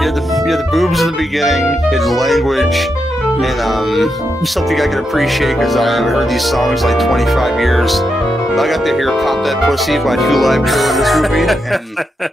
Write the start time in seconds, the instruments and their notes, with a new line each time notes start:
0.00 grand piano C4 E4 F4 A4
0.10 upright bass D2
0.29 saxophone section E5
0.37 upright bass E2, grand piano C4 E4 F4 A4
0.65 upright bass F2, saxophone section D5
0.87 saxophone section C5
0.93 upright bass A2
0.98 saxophone section B4
1.11 saxophone section A4, muted upright bass stroke
1.21 upright bass G2
1.42 saxophone section F5
1.50 upright bass F2, grand piano B3 D#4 F4 A#4
1.77 upright bass D#2
1.82 saxophone section D#5
2.00 saxophone section C#5
2.04 upright bass B1
2.11 saxophone section B4
2.29 saxophone section A#4
2.33 upright bass C2
2.51 muted upright bass stroke
2.57 saxophone section D5
2.61 upright bass E2, grand piano B3 D4 E4 G4
2.89 upright bass D2
2.95 saxophone section C5
3.12 saxophone section B4
3.18 upright bass C2, saxophone section A4
3.39 saxophone section G4
3.45 upright bass G1
3.50 saxophone section A4
3.63 grand piano A#3 D4 F4 A4
3.73 upright bass A#1
3.94 saxophone section A#4
4.01 upright bass C2
4.05 saxophone section C5
4.10 upright bass A#1
4.19 upright bass G1, grand piano A#3 D4 E4 A#4
4.28 upright bass E2
4.57 upright bass F2, saxophone section G3 C4 E4 A4
4.85 upright bass G2
5.02 saxophone section A3 E4 G4 C5, muted upright bass stroke
5.13 upright bass C2, saxophone section B3 E4 G4 D5
5.30 saxophone section A3 E4 G4 C5
5.41 upright bass B1, saxophone section A3 E4 G4 B4
5.58 grand piano G#3 A#3 C4 D4 F4, saxophone section A#3 F4 G#4 D5
5.69 upright bass A#1
5.86 saxophone section D4 G#4 A#4 F5
5.97 upright bass C2, grand piano G#3 A#3 C4 D4 F4, saxophone section C4 F4 G#4 E5
6.14 saxophone section A#3 F4 G#4 D5
6.24 upright bass D2, saxophone section G#3 D4 F4 C5
6.43 saxophone section G#3 D4 F4 A#4
6.53 upright bass A#1, saxophone section A#3 F4 G#4 D5
6.80 upright bass D#2, saxophone section F3 A#3 D4 G4
6.98 grand piano G3 A#3 D4 D#4 F4
7.09 upright bass C2
7.26 saxophone section G3 D4 F4 A#4
7.37 upright bass D2, saxophone section A3 D4 F4 C5
7.56 saxophone section G3 D4 F4 A#4
7.64 upright bass D#2, saxophone section F3 A#3 D4 A4
7.82 saxophone section A#3 E4 F#4 C5
7.93 upright bass F#2
8.09 saxophone section C4 E4 G#4 D#5
8.21 upright bass A#2, saxophone section A#3 E4 F#4 C#5
8.38 saxophone section A#3 E4 F#4 C5
8.48 upright bass G#2, saxophone section F#3 C#4 E4 A#4
8.65 saxophone section E3 A#3 C#4 G#4, muted upright bass stroke
8.76 upright bass F#2, saxophone section F#3 C#4 E4 A#4
9.04 upright bass F2, saxophone section A3 E4 G4 C5
9.21 muted upright bass stroke
9.33 upright bass G2
9.51 saxophone section C4 G4 A4 E5
9.60 upright bass E2, saxophone section C4 G4 A4 F5
9.79 saxophone section C4 G4 A4 E5
9.87 upright bass A1, saxophone section B3 E4 G4 D5
10.04 grand piano F#3 A3 B3 C4 D#4
10.16 upright bass B1, saxophone section A3 D#4 F#4 C5
10.43 upright bass C2, grand piano F#3 A3 B3 C4 D#4
10.62 saxophone section C4 F#4 A4 E5
10.71 upright bass B1, saxophone section D#4 A4 C5 F#5
10.90 saxophone section C4 F#4 A4 E5
10.99 upright bass A1, saxophone section C4 F#4 A4 D#5
11.27 upright bass G#1, saxophone section F#3 B3 D#4 G#4
11.54 upright bass A#1